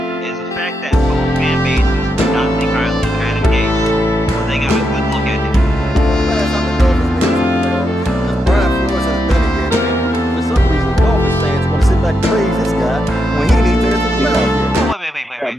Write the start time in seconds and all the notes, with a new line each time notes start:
Already playing: F3 A3 C4 E4 F4 A4 E5
0.51 G4
0.91 F1 F3 A3 C4 D4 F4 G4 A4, kick, crash
0.95 D4
1.36 ride
1.76 G1, kick, ride
2.17 A1 A3 C4 D4 F4 G4 A4, snare, clap, ride
2.22 C4
2.26 A4
2.61 ride
2.84 D5
3.02 G#1 C5, ride
3.43 A1 A2 C#3 G3 A3 C#4 E4 G4 A4 E5, kick, ride
3.86 ride
4.28 A#1, snare, ride
4.68 C#2 A3 C#4 E4 G4 A4, snare, clap, ride
4.73 C#4
5.12 ride
5.54 C#2 A3 C4 F4, kick, ride
5.94 D2 D3 E3 A3 C4 D4 F4 A4, kick, ride
6.02 F4
6.39 ride
6.80 E2, kick, ride
7.21 F2 A3 C4 D4 E4 F4 G4, snare, clap, ride
7.29 F4
7.63 ride
7.86 A4
8.04 B1 D5, ride
8.46 C2 C3 G3 A#3 C4 E4 G4 A#4 C5, kick, ride
8.88 D5, ride
9.30 D2 C5, kick, snare, ride
9.71 E2 A#3 C4 E4 G4 A#4 C5, snare, clap, ride
10.13 A4, ride
10.56 E1 G4, kick, ride
10.96 F1 F3 A3 C4 E4 G4 A4, kick, ride
11.40 ride
11.82 G1, kick, ride
12.23 A1 F3 A3 C4 E4 A4, snare, clap, ride
12.27 E4
12.65 ride
12.89 D5
13.07 A1 C5, ride
13.48 A#1 A#2 F3 A3 A#3 D4 F4 A4, kick, ride
13.53 A4
13.91 ride
14.34 C2, snare, ride
14.75 D2 A3 A#3 C4 F4 C5, snare, clap, ride
14.79 D4 G4